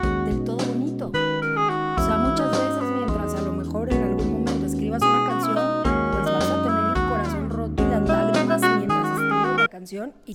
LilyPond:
<<
  \new Staff \with { instrumentName = "Tenor saxophone" } { \time 7/8 \key gis \minor \tempo 4 = 108 fis'8 r4. b'8 ais'16 gis'16 fis'8 | e'8. dis'8. b8 gis4 r8 | r2 gis'8 fis'16 e'16 dis'8 | cis'8. dis'8. e'8 fis'4 r8 |
r8 e'8 dis'16 e'16 fis'8 gis'16 fis'16 ais'16 gis'16 fis'16 ais'16 | }
  \new Staff \with { instrumentName = "Vibraphone" } { \time 7/8 \key gis \minor r8 dis'8 cis'4 dis'8 cis'8 dis'8 | r8 dis'8 cis'4 dis'8 cis'8 dis'8 | r8 dis'8 cis'4 dis'8 cis'8 dis'8 | r8 dis'8 cis'4 dis'8 cis'8 dis'8 |
r8 dis'8 cis'4 dis'8 cis'8 dis'8 | }
  \new Staff \with { instrumentName = "Tine electric piano" } { \time 7/8 \key gis \minor <gis cis' fis'>2.~ <gis cis' fis'>8 | <gis cis' fis'>2.~ <gis cis' fis'>8 | <gis cis' fis'>2.~ <gis cis' fis'>8 | <gis cis' fis'>2.~ <gis cis' fis'>8 |
<gis cis' fis'>2.~ <gis cis' fis'>8 | }
  \new Staff \with { instrumentName = "Hollow-body jazz guitar" } { \time 7/8 \key gis \minor r2. r8 | r2. r8 | b2.~ b8 | ais2.~ ais8 |
gis2.~ gis8 | }
  \new Staff \with { instrumentName = "Fretless electric bass" } { \clef bass \time 7/8 \key gis \minor dis,8 b,4. dis4. | e,8 e8 gis,4 e,4. | b,,8 dis,4. b,4. | dis,8 dis8 fis,4 dis,4. |
dis,8 b,4. dis4. | }
  \new DrumStaff \with { instrumentName = "Drums" } \drummode { \time 7/8 <hh bd>8 <hh bd>8 <hh sn>8 hh8 hh8 hh8 hh8 | <hh bd>8 <hh bd>8 <hh sn>8 hh8 <hh bd>8 <hh sn>8 hh8 | <hh bd>8 <hh bd sn>8 <hh sn>8 hh8 hh8 hh8 hh8 | <hh bd>8 <hh bd>8 <hh sn>8 hh8 <hh bd>8 <hh sn>8 hh8 |
<hh bd>8 <hh bd sn>8 <hh sn>8 hh8 hh8 hh8 hh8 | }
>>